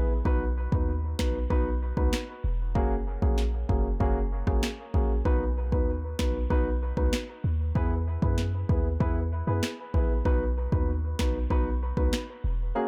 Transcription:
Already playing: 808-style bass A#1, grand piano B3 E4 G#4 B4, downlifter
0.25 808-style bass B1, grand piano B3 D#4 F#4 B4, kick
0.72 808-style bass D#2, grand piano B3 D#4 F#4 B4, kick
1.19 808-style bass B1, grand piano B3 D#4 F#4 B4, finger snap, kick, snare
1.50 808-style bass B1, grand piano B3 D#4 F#4 B4, kick
1.97 808-style bass C#2, grand piano B3 D#4 F#4 B4, kick
2.13 finger snap, snare
2.44 808-style bass E1
2.75 808-style bass F#1, grand piano A#3 C#4 F#4 G#4, kick
3.22 808-style bass A#1, grand piano A#3 C#4 F#4 G#4, kick
3.38 snare
3.69 808-style bass F#1, grand piano A#3 C#4 F#4 G#4, kick
4.00 808-style bass F#1, grand piano A#3 C#4 F#4 G#4, kick
4.47 808-style bass G#1, grand piano A#3 C#4 F#4 G#4, kick, cross-stick
4.63 finger snap, snare
4.94 808-style bass A#1, grand piano A#3 C#4 F#4 G#4, kick
5.25 808-style bass B1, grand piano B3 D#4 F#4 B4, kick
5.72 808-style bass D#2, grand piano B3 D#4 F#4 B4, kick
6.19 808-style bass B1, grand piano B3 D#4 F#4 B4, finger snap, kick, snare
6.50 808-style bass B1, grand piano B3 D#4 F#4 B4, kick
6.97 808-style bass C#2, grand piano B3 D#4 F#4 B4, kick
7.13 finger snap, snare
7.44 808-style bass D#2
7.75 808-style bass E2, grand piano B3 E4 G#4 B4, kick
8.22 808-style bass F#2, grand piano B3 E4 G#4 B4, kick
8.38 snare
8.69 808-style bass D#2, grand piano B3 E4 G#4 B4, kick
9.00 808-style bass E2, grand piano B3 E4 G#4 B4, kick
9.47 808-style bass F#2, grand piano B3 E4 G#4 B4
9.63 finger snap, snare
9.94 808-style bass A#1, grand piano B3 E4 G#4 B4, kick
10.25 808-style bass B1, grand piano B3 D#4 F#4 B4, kick
10.72 808-style bass D#2, grand piano B3 D#4 F#4 B4, kick
11.19 808-style bass B1, grand piano B3 D#4 F#4 B4, finger snap, kick, snare
11.50 808-style bass B1, grand piano B3 D#4 F#4 B4, kick
11.97 808-style bass C#2, grand piano B3 D#4 F#4 B4, kick
12.13 finger snap, snare
12.44 808-style bass E1
12.75 grand piano A#3 C#4 F#4 G#4

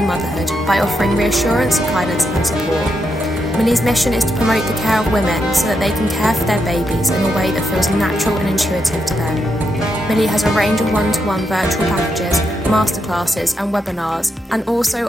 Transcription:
Already playing: upright bass D#2, flute G#5
0.00 grand piano G#3 G4 G#4
0.14 upright bass D#2, high conga, low timbale, low agogo, maracas
0.31 grand piano D#3 D#4 D#5, high conga, maracas
0.48 grand piano D#3 D#4 D#5, flute C#6, high conga, low agogo, maracas
0.66 flute B5, high conga, low agogo
0.82 grand piano G3 G4 A#4, flute F#5, high conga, low timbale, low agogo, maracas
0.99 upright bass A#1, grand piano D#3 D#4 D#5, flute B5, high conga, high timbale, maracas
1.11 high timbale
1.16 flute D#5, high conga, low agogo, maracas
1.22 high timbale
1.33 grand piano G3 G4 A#4, flute D#5, high conga, high timbale, maracas
1.44 low timbale
1.50 upright bass G#1, high conga, low agogo, maracas
1.67 grand piano G3 G4 G#4, horn section G3 C4 D#4, high conga, maracas
1.79 low timbale
1.84 high conga, low agogo, maracas
2.02 grand piano D#3 D#4 D#5, horn section C4, high conga
2.18 horn section C4, high conga, low timbale, low agogo, maracas
2.35 upright bass D#2, grand piano G3 G4 G#4, horn section A#3, high conga, low conga, low agogo, maracas
2.52 horn section C3 D#3 G#3, grand piano D#3 D#4 D#5, high conga, maracas
2.69 horn section C3 D#3 G#3, grand piano G#3 G4 G#4, high conga, low agogo
2.85 upright bass D#2, high conga, low timbale, low agogo, maracas
3.03 horn section A#2 C#3 G3, grand piano D#3 D#4 D#5, high conga, maracas
3.20 grand piano D#3 D#4 D#5, high conga, low agogo, maracas
3.36 high conga, low agogo, maracas
3.53 grand piano G3 G4 A#4, high conga, low timbale, low agogo, maracas
3.70 upright bass A#1, high conga, maracas
3.88 grand piano D#3 D#4 D#5, high conga, low agogo, maracas
4.04 upright bass A#1, grand piano G3 G4 A#4, high conga
4.21 upright bass G#1, high conga, low timbale, low agogo, maracas
4.38 horn section G3 C4 D#4, grand piano A#3 G4 A#4, high conga, maracas
4.55 high conga, low agogo, maracas
4.72 grand piano D#3 D#4 D#5, horn section C4, high conga
4.89 horn section C4, high conga, low timbale, low agogo, maracas
5.05 upright bass C2, grand piano G3 G4 G#4, horn section A#3, high conga, low conga, low agogo, maracas
5.22 grand piano D#3 D#4 D#5, horn section D#3 G3 C4, high conga, maracas
5.39 grand piano D#3 G4 C5, horn section D#3 G3 C4, high conga, low agogo
5.56 upright bass D#2, high conga, low timbale, low agogo, maracas
5.73 grand piano D#3 D#4 D#5, horn section G3 A#3 C#4, high conga, maracas
5.90 grand piano D#3 D#4 D#5, high conga, low agogo, maracas
6.07 high conga, low agogo, maracas
6.23 grand piano G3 G4 A#4, high conga, high timbale, low agogo, maracas
6.40 upright bass A#1, high conga, high timbale, maracas
6.57 grand piano D#3 D#4 D#5, high conga, high timbale, low agogo, maracas
6.74 grand piano G3 G4 A#4, high conga, low timbale, maracas
6.91 upright bass G#1, high conga, low agogo, maracas
7.08 horn section G3 C4 D#4, grand piano A#3 G4 A#4, high conga, low timbale, maracas
7.24 high conga, low agogo, maracas
7.42 grand piano D#3 D#4 D#5, horn section C4, high conga
7.58 horn section C4, high conga, low timbale, low agogo, maracas
7.75 upright bass D#2, grand piano G3 G4 G#4, horn section A#3, high conga, low conga, low agogo, maracas
7.92 horn section C3 D#3 G#3, grand piano D#3 D#4 D#5, high conga, low conga, maracas
8.09 horn section C3 D#3 G#3, grand piano G#3 G4 G#4, high conga, low agogo
8.25 upright bass D#2, high conga, low timbale, low agogo, maracas
8.42 horn section A#2 C#3 G3, grand piano D#3 D#4 D#5, high conga, maracas
8.59 grand piano D#3 D#4 D#5, high conga, low agogo, maracas
8.76 high conga, low agogo
8.93 grand piano G3 G4 A#4, high conga, low timbale, low agogo, maracas
9.10 upright bass A#1, high conga, maracas
9.27 grand piano D#3 D#4 D#5, high conga, low agogo, maracas
9.43 upright bass A#1, grand piano G3 G4 A#4, high conga
9.60 upright bass G#1, high conga, low timbale, low agogo, maracas
9.78 horn section C3 D#3 G#3, grand piano A#3 G4 G#4, high conga, maracas
9.94 high conga, low agogo, maracas
10.12 grand piano D#3 D#4 D#5, horn section A#3, high conga
10.28 horn section C4, high conga, low timbale, low agogo, maracas
10.45 upright bass G#2, grand piano G3 G4 G#4, horn section G3 C4 D#4, high conga, low conga, low agogo, maracas
10.61 grand piano D#3 D#4 D#5, high conga, maracas
10.78 grand piano D#3 G4 C5, high conga, low agogo, maracas
10.95 upright bass D#2, horn section D#3 G3 C4, high conga, low timbale, low agogo, maracas
11.12 grand piano D#3 D#4 D#5, high conga, maracas
11.63 upright bass D#2, horn section D#3 G3 A#3, grand piano D#4 G4 A#4, high conga, high timbale, maracas
11.80 upright bass D#2, horn section D#3 G3 A#3, grand piano D#4 G4 A#4, high conga, high timbale, maracas
11.97 upright bass D#2, horn section D#3 G3 A#3, grand piano D#4 G4 A#4, high conga, high timbale, maracas
12.31 upright bass D#2, horn section D#3 G3 A#3, grand piano D#4 G4 A#4, high conga, high timbale, maracas
12.64 upright bass G#1, grand piano G#3 D#4 G4 G#4 C5 D#5, horn section C4, low conga, low timbale, maracas

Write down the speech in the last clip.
motherhood by offering reassurance, guidance, and support. Millie's mission is to promote the care of women so that they can care for their babies in a way that feels natural and intuitive to them. Millie has a range of one to one virtual packages, masterclasses, and webinars, and also